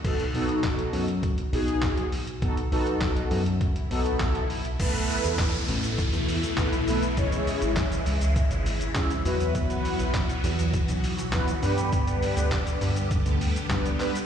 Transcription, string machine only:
\new Staff \with { instrumentName = "String machine" } { \clef bass \time 4/4 \key b \mixolydian \tempo 4 = 101 << { r1 | r1 | <e e'>1~ | <e e'>2.~ <e e'>8 <fis fis'>8~ |
<fis fis'>2.~ <fis fis'>8 <g g'>8~ | <g g'>1 | } \\ { r1 | r1 | <b, a>1 | <cis gis>2.~ <cis gis>8 <e b>8~ |
<e b>2.~ <e b>8 <d b>8~ | <d b>1 | } >> }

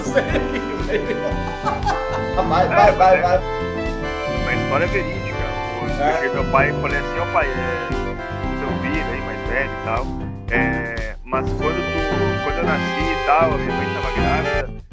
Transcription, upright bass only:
\new Staff \with { instrumentName = "Upright bass" } { \clef bass \time 4/4 \key c \major \tempo 4 = 115 g,,8 d,2~ d,8 g,,8 r8 | a,,8 e,,2~ e,,8 a,,8 r8 | a,,8 a,,2~ a,,8 a,,8 r8 | g,,8 d,2~ d,8 g,,8 r8 |
c,8 g,,2~ g,,8 c,8 r8 | c,8 r4 g,,8 c,8 r8 g,,8 r8 | f,8 r4 c,8 f,8 r8 c,8 r8 | }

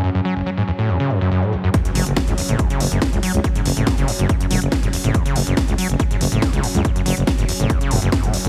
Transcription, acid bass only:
\new Staff \with { instrumentName = "Acid bass" } { \clef bass \time 4/4 \key fis \minor \tempo 4 = 141 fis,16 fis,16 fis16 fis,,16 fis16 gis,16 e,16 a,16 e,16 cis16 fis,16 fis,16 fis,16 a,16 fis,,16 fis,16 | r16 fis,16 fis16 fis,,16 fis16 gis,16 e,16 a,16 e,16 cis16 fis,16 fis,16 r16 fis,16 fis16 fis,,16 | fis16 gis,16 e,16 a,16 e,16 cis16 fis,16 fis,16 r16 fis,16 fis16 fis,,16 fis16 gis,16 e,16 a,16 | e,16 cis16 fis,16 fis,16 r16 fis,16 fis16 fis,,16 fis16 gis,16 e,16 a,16 e,16 cis16 fis,16 fis,16 |
r16 fis,16 fis16 fis,,16 fis16 gis,16 e,16 a,16 e,16 cis16 fis,16 fis,16 r16 a,16 fis,,16 fis,16 | }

